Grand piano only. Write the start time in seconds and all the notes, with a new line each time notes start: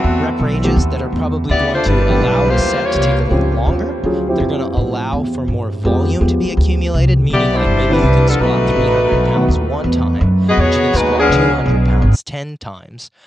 0.64 D#3 A3 B3 G4
2.09 E3 B3 D4 G4
3.31 F3 C4 C#4 G4
3.67 F3 C4 C#4 G4
4.05 F#3 C#4 F4 G#4
4.28 F3 C4 E4 G4
5.85 F3 G#3 B3 G4
6.21 F3 G#3 B3 G4
7.90 D3 B3 C4 E4
9.35 D#3 A3 B3 F#4